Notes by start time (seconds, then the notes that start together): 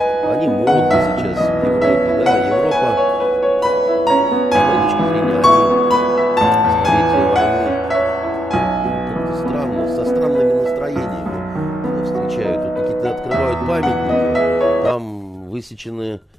Already playing: B1 B3 D#4 D#5 F#5 G#5 A#5 B5
0.00 B4
0.23 D#4
0.47 B3
0.67 D#3 F#5
0.91 B1 E5
1.17 B2
1.37 E3 D#5
1.62 B3
1.82 C#4 E5
2.07 E4
2.26 B4 F#5
2.51 C#5
2.71 B4 G#5
2.97 C#5
3.20 B4
3.43 C#5
3.62 B4 B5
3.87 E4
4.07 C#4 A#5
4.32 B3
4.52 G#1 G#5
4.76 G#2
4.99 E3
5.24 B3
5.44 E4 C#6
5.71 B3
5.91 B4 B5
6.17 E5
6.37 A1 A5
6.64 E2
6.85 E3 G#5
7.13 C#4
7.36 E4 F#5
7.66 C#4
7.90 C#5 E5
8.23 E4
8.51 B1 G#5
8.84 B2
9.16 E3
9.45 B3
9.76 E4
10.06 B3
10.35 B4
10.66 E5
10.96 B1
11.26 F#2
11.55 D#3
11.84 B3
12.15 F#4
12.45 D#4
12.76 B4
13.05 F#5
13.31 E2 E5
13.61 B2
13.83 E3 F#5
14.09 B3 D#5
14.35 G#4 E5
14.61 E4 C#5
14.85 G#4 D#5